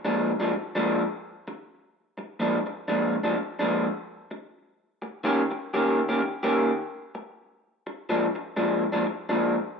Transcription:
0.05 clean electric guitar A#2 F3 G#3 D4
0.40 clean electric guitar A#2 F3 G#3 D4
0.54 muted clean electric guitar stroke
0.75 clean electric guitar A#2 F3 G#3 D4
1.48 muted clean electric guitar stroke
2.18 muted clean electric guitar stroke
2.40 clean electric guitar A#2 F3 G#3 D4
2.66 muted clean electric guitar stroke
2.88 clean electric guitar A#2 F3 G#3 D4
3.23 clean electric guitar A#2 F3 G#3 D4
3.37 muted clean electric guitar stroke
3.59 clean electric guitar A#2 F3 G#3 D4
4.31 muted clean electric guitar stroke
5.02 muted clean electric guitar stroke
5.24 clean electric guitar D#3 A#3 C#4 G4
5.51 muted clean electric guitar stroke
5.74 clean electric guitar D#3 A#3 C#4 G4
6.09 clean electric guitar D#3 A#3 C#4 G4
6.22 muted clean electric guitar stroke
6.43 clean electric guitar D#3 A#3 C#4 G4
7.15 muted clean electric guitar stroke
7.87 muted clean electric guitar stroke
8.09 clean electric guitar A#2 F3 G#3 D4
8.35 muted clean electric guitar stroke
8.57 clean electric guitar A#2 F3 G#3 D4
8.92 clean electric guitar A#2 F3 G#3 D4
9.06 muted clean electric guitar stroke
9.29 clean electric guitar A#2 F3 G#3 D4

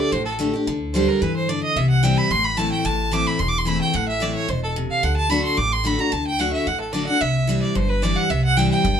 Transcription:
Already playing: steel-string acoustic guitar D3 A3 D4 G4, fiddle D5
0.12 upright bass A1, steel-string acoustic guitar A2, fiddle C5
0.25 fiddle A4
0.39 steel-string acoustic guitar D3 A3 D4 G4
0.54 steel-string acoustic guitar D4 G4
0.67 upright bass D2, steel-string acoustic guitar D3
0.94 steel-string acoustic guitar D3 G3 B3 G4, fiddle C5
1.08 fiddle A#4
1.21 upright bass G2, steel-string acoustic guitar E3, fiddle B4
1.36 fiddle C5
1.49 steel-string acoustic guitar D3, fiddle D5
1.63 fiddle D#5
1.76 upright bass C2, steel-string acoustic guitar C3, fiddle E5
1.90 fiddle F#5
2.03 steel-string acoustic guitar E3 G3 C4 E4, fiddle G5
2.17 fiddle B5
2.31 upright bass A1, steel-string acoustic guitar A2, fiddle C6
2.44 fiddle B5
2.57 steel-string acoustic guitar E3 A3 C4 E4, fiddle A5
2.72 fiddle G5
2.85 upright bass A1, steel-string acoustic guitar A2, fiddle A5
3.11 steel-string acoustic guitar E3 A3 C4 E4, fiddle D6
3.27 fiddle B5
3.39 upright bass E1, steel-string acoustic guitar E2, fiddle C6
3.48 fiddle D6
3.58 fiddle C6
3.65 steel-string acoustic guitar E3 A3 C4 E4, fiddle B5
3.81 fiddle G5
3.94 upright bass A1, steel-string acoustic guitar A2, fiddle F#5
4.08 fiddle E5
4.20 steel-string acoustic guitar E3 A3 C4 E4, fiddle D5
4.35 fiddle C#5
4.48 upright bass E1, steel-string acoustic guitar B2, fiddle C5
4.63 fiddle A4
4.76 steel-string acoustic guitar C3
4.91 fiddle F5
5.03 upright bass D2, steel-string acoustic guitar D3, fiddle F#5
5.17 fiddle A5
5.30 steel-string acoustic guitar D3 A3 D4 F#4, fiddle B5
5.44 fiddle C6
5.57 upright bass A1, steel-string acoustic guitar A2, fiddle D6
5.72 fiddle C6
5.84 steel-string acoustic guitar D3 A3 D4 F#4, fiddle B5
5.99 steel-string acoustic guitar D4 F#4, fiddle A#5
6.12 upright bass D2, steel-string acoustic guitar D3, fiddle A5
6.27 fiddle G5
6.39 steel-string acoustic guitar D3 A3 D4 F#4, fiddle F#5
6.53 fiddle E5
6.67 upright bass A1, steel-string acoustic guitar A2, fiddle F#5
6.81 fiddle A4
6.92 steel-string acoustic guitar D3 A3 D4 F#4, fiddle D5
7.07 steel-string acoustic guitar D4 F#4, fiddle F#5
7.21 upright bass C2, steel-string acoustic guitar C3, fiddle E5
7.47 steel-string acoustic guitar E3 G3 C4 E4
7.62 fiddle D5
7.75 upright bass G1, steel-string acoustic guitar G2, fiddle C5
7.89 fiddle B4
8.02 steel-string acoustic guitar E3 G3 C4 E4, fiddle D5
8.16 fiddle F#5
8.30 upright bass C2, steel-string acoustic guitar C3, fiddle E5
8.45 fiddle F#5
8.57 steel-string acoustic guitar E3 G3 C4 E4, fiddle G5
8.71 fiddle G5
8.84 upright bass G1, steel-string acoustic guitar G2

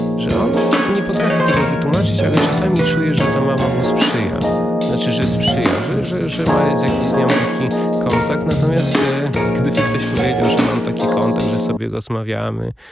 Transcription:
Already playing: fingered electric bass A#1, tine electric piano F3 A#3 D#4 G#4 C#5
0.29 clean electric guitar F4 A#4 C#5, kick, closed hi-hat
0.53 tine electric piano F3 A#3 D#4 G#4 C#5, snare, closed hi-hat
0.71 steel pan C#5, snare, clap, closed hi-hat
1.12 tine electric piano E3 A#3 D#4 G#4 D#5, closed hi-hat
1.18 tine electric piano F3, steel pan D#5
1.30 steel pan C#5
1.35 closed hi-hat
1.40 steel pan C5
1.48 steel pan C#5
1.53 steel pan A#4, kick, closed hi-hat
1.94 fingered electric bass G#1, kick, closed hi-hat
2.19 clean electric guitar F4 A#4 C#5
2.34 tine electric piano E3 A3 D4 F#4, clean electric guitar G4 D5, snare, closed hi-hat
2.38 fingered electric bass E1, steel pan A4, tine electric piano B4, clean electric guitar F#5, clap
2.44 tine electric piano G4
2.58 kick
2.76 fingered electric bass B1, steel pan B4, closed hi-hat
3.17 fingered electric bass A#1, tine electric piano F3 A#3 D#4 G#4 C#5, steel pan C#5, kick, closed hi-hat
3.58 clean electric guitar F#4 C#5 F5, kick, closed hi-hat
3.82 tine electric piano F3 A#3 D#4 G#4, closed hi-hat
3.86 tine electric piano C#5
4.00 snare, clap, closed hi-hat
4.41 tine electric piano F3 A#3 D#4 G#4 D#5, kick, closed hi-hat
4.81 closed hi-hat
5.22 fingered electric bass A#1, kick, closed hi-hat
5.48 clean electric guitar F#4 C#5 F5, kick
5.62 clean electric guitar F#4 C#5, snare, closed hi-hat
5.67 clean electric guitar F5, clap
5.90 fingered electric bass C2
6.04 fingered electric bass B1, closed hi-hat
6.28 snare, closed hi-hat
6.46 fingered electric bass A#1, tine electric piano F3 A#3 D#4 G#4, kick, closed hi-hat
6.50 tine electric piano C#5
6.86 clean electric guitar C4 G4 B4, kick, closed hi-hat
7.04 clean electric guitar C#4 G#4 C5
7.11 tine electric piano F3 A#3 D#4 G#4 C#5
7.28 steel pan C#5, snare, clap, closed hi-hat
7.70 tine electric piano F3 A#3 D#4 G#4 D#5, closed hi-hat
7.93 closed hi-hat
8.10 steel pan A#4, kick, closed hi-hat
8.51 fingered electric bass C#2, kick, closed hi-hat
8.76 clean electric guitar C#4 G#4 C5, closed hi-hat
8.91 steel pan G#4, snare, closed hi-hat
8.96 clap
9.33 fingered electric bass A#1, tine electric piano F3 A#3 D#4 G#4, steel pan A#4, kick, closed hi-hat
9.38 tine electric piano C#5
9.75 fingered electric bass A#1, steel pan C#5, closed hi-hat
10.00 snare
10.15 clean electric guitar A#4 C#5, kick, closed hi-hat
10.19 clean electric guitar F#5
10.40 tine electric piano F3 A#3 D#4 G#4 A#4, snare
10.57 snare, clap, closed hi-hat
10.98 tine electric piano F3 A#3 D#4 G#4 C5, closed hi-hat
11.09 tine electric piano C#5
11.22 closed hi-hat
11.39 closed hi-hat

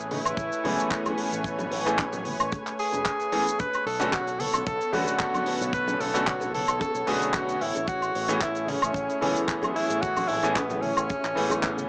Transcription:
Already playing: fingered electric bass A1, analog synth pad A3 B4 C#5 G#5
0.00 shaker
0.11 tenor saxophone E4, open hi-hat, high bongo, high conga
0.25 fingered electric bass A1, closed hi-hat, high woodblock, shaker
0.37 fingered electric bass A1, kick, closed hi-hat, shaker
0.52 closed hi-hat, shaker
0.64 fingered electric bass C#2, grand piano E3 A3 B3 C#4 G#4, open hi-hat, high bongo, low conga
0.79 closed hi-hat, shaker
0.91 kick, clap, closed hi-hat, shaker
1.06 closed hi-hat, high bongo, low conga, high woodblock, shaker
1.18 open hi-hat
1.32 fingered electric bass A1, closed hi-hat, shaker
1.44 kick, closed hi-hat, shaker
1.58 closed hi-hat, high bongo, low conga, shaker
1.71 fingered electric bass A1, open hi-hat
1.86 grand piano E3 A3 B3 C#4 G#4, closed hi-hat, shaker
1.98 kick, clap, closed hi-hat, high bongo, shaker
2.13 closed hi-hat, low conga, shaker
2.25 open hi-hat, high conga
2.40 fingered electric bass A1, closed hi-hat, high woodblock, shaker
2.51 kick, closed hi-hat, high bongo, shaker
2.67 clap, closed hi-hat, shaker
2.79 tenor saxophone G#4, open hi-hat
2.92 fingered electric bass E1, closed hi-hat, high bongo, shaker
3.05 kick, clap, closed hi-hat, shaker
3.20 closed hi-hat, shaker
3.32 grand piano E3 A3 B3 C#4 G#4, open hi-hat
3.47 closed hi-hat, high bongo, shaker
3.58 analog synth pad B3 A4 C#5, tenor saxophone B4, kick, closed hi-hat, high bongo, shaker
3.73 closed hi-hat, high woodblock, shaker
3.86 fingered electric bass B1, tenor saxophone A4, open hi-hat
4.00 grand piano D3 A3 B3 C#4 F#4, closed hi-hat, high bongo, shaker
4.13 tenor saxophone F#4, kick, clap, closed hi-hat, shaker
4.27 closed hi-hat, shaker
4.39 tenor saxophone A4, open hi-hat, high conga
4.53 fingered electric bass B1, closed hi-hat, high bongo, high woodblock, shaker
4.66 tenor saxophone A4, kick, closed hi-hat, shaker
4.81 closed hi-hat, shaker
4.92 fingered electric bass E2, grand piano D3 A3 B3 C#4 F#4, tenor saxophone F#4, open hi-hat, high bongo, low conga
5.08 closed hi-hat, shaker
5.19 kick, clap, closed hi-hat, shaker
5.34 closed hi-hat, low conga, high woodblock, shaker
5.46 open hi-hat, high bongo
5.61 fingered electric bass B1, closed hi-hat, shaker
5.73 tenor saxophone B4, kick, closed hi-hat, shaker
5.87 closed hi-hat, high bongo, low conga, shaker
6.00 fingered electric bass B1, tenor saxophone A4, open hi-hat
6.14 grand piano D3 A3 B3 C#4 F#4, closed hi-hat, shaker
6.27 tenor saxophone F#4, kick, clap, closed hi-hat, shaker
6.40 closed hi-hat, high bongo, low conga, shaker
6.54 tenor saxophone A4, open hi-hat, high conga
6.68 fingered electric bass B1, closed hi-hat, high woodblock, shaker
6.80 tenor saxophone A4, kick, closed hi-hat, high bongo, shaker
6.95 fingered electric bass B1, closed hi-hat, shaker
7.07 fingered electric bass B1, grand piano D3 A3 B3 C#4 F#4, tenor saxophone G#4, open hi-hat
7.22 closed hi-hat, shaker
7.34 tenor saxophone F#4, kick, clap, closed hi-hat, high bongo, shaker
7.49 closed hi-hat, shaker
7.61 fingered electric bass A1, analog synth pad A3 E4 G#4, tenor saxophone E4, open hi-hat
7.75 fingered electric bass A1, closed hi-hat, high bongo, shaker
7.88 tenor saxophone F#4, kick, closed hi-hat, shaker
8.02 closed hi-hat, high woodblock, shaker
8.15 fingered electric bass A1, open hi-hat
8.28 grand piano E3 A3 B3 C#4 G#4, closed hi-hat, high bongo, shaker
8.41 tenor saxophone E4, kick, clap, closed hi-hat, shaker
8.55 closed hi-hat, shaker
8.67 tenor saxophone C#4, open hi-hat, high bongo, high conga
8.82 fingered electric bass A1, closed hi-hat, high woodblock, shaker
8.94 fingered electric bass A1, kick, closed hi-hat, shaker
9.10 closed hi-hat, shaker
9.21 fingered electric bass C#2, grand piano E3 A3 B3 C#4 G#4, open hi-hat, high bongo, low conga
9.36 closed hi-hat, shaker
9.48 kick, clap, closed hi-hat, shaker
9.62 closed hi-hat, high bongo, low conga, high woodblock, shaker
9.75 tenor saxophone E4, open hi-hat
9.90 fingered electric bass A1, closed hi-hat, shaker
10.01 tenor saxophone F#4, kick, closed hi-hat, shaker
10.16 open hi-hat, high bongo, low conga, high woodblock, shaker
10.28 fingered electric bass A1, tenor saxophone E4, open hi-hat
10.43 grand piano E3 A3 B3 C#4 G#4, closed hi-hat, shaker
10.54 tenor saxophone B3, kick, clap, closed hi-hat, high bongo, shaker
10.70 closed hi-hat, low conga, shaker
10.81 tenor saxophone C#4, open hi-hat, high conga
10.97 fingered electric bass A1, closed hi-hat, high woodblock, shaker
11.09 kick, closed hi-hat, high bongo, shaker
11.24 fingered electric bass A1, clap, closed hi-hat, shaker
11.35 fingered electric bass A1, grand piano E3 A3 B3 C#4 G#4, open hi-hat
11.50 closed hi-hat, high bongo, low conga, high woodblock, shaker
11.63 kick, clap, closed hi-hat, shaker
11.78 closed hi-hat, high conga, shaker

